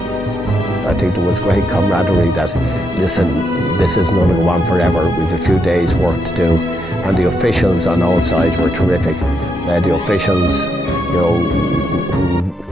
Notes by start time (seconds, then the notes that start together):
Already playing: B2 B3 D#4 G#4 B4 D#5
0.26 taiko low-mid
0.46 G#1 G#2 G#3 E4 E5
0.67 G#2 D#4
0.87 G#1 G#2 G#3 D#4 D#5, taiko
1.08 G#2 G#4
1.30 taiko low-mid
1.50 G#2 G#3, taiko
1.71 G#1 G#2 B3
1.92 G#2 D#4
2.13 G#1 G#2 G#3, taiko
2.34 G#2 D#4
2.55 E1 E2 E3 B3 E4 G#4 B4 E5, taiko
2.75 E2 E4, taiko low-mid
3.17 E2 E3
3.38 B4 B5
3.59 taiko low-mid
3.80 E1 E2 E3
4.01 E2 B3
4.21 E1 E2 E3 G#4 G#5, taiko
4.42 E2 E4
4.63 taiko low-mid
4.83 E2 E3, taiko
5.04 E1 E2 G#3
5.25 E2 B3
5.46 E1 E2 E3 F#4 F#5, taiko
5.67 E2 B3
5.87 E1 E2 E3 B3 E4 G#4 B4 E5, taiko
6.09 E2 E4, taiko low-mid
6.50 E2 E3
6.92 taiko low-mid
7.13 E1 E2 E3 F#4 F#5
7.34 E2 B3
7.54 E1 E2 E3 E4 E5, taiko
7.76 E2 E4
7.96 taiko low-mid
8.17 E2 E3, taiko
8.38 E1 E2 G#3, taiko high
8.59 E2 B3, taiko high
8.79 E1 E2 E3, taiko high
9.00 E2 B3, taiko low
9.21 C#2 C#3 E3 G#3 C#4 G#4 C#5 G#5, taiko
9.42 C#3 C#4, taiko low-mid
9.83 C#3
10.05 D#5 D#6
10.26 taiko low-mid
10.46 C#2 C#3
10.67 C#3 G#3
10.88 C#2 C#3 C#5 C#6, taiko
11.09 C#3 C#4
11.30 taiko low-mid
11.50 C#3, taiko
11.71 C#2 C#3 E3
11.92 C#3 G#3
12.12 C#2 C#3 A#4 A#5, taiko
12.33 C#3 G#3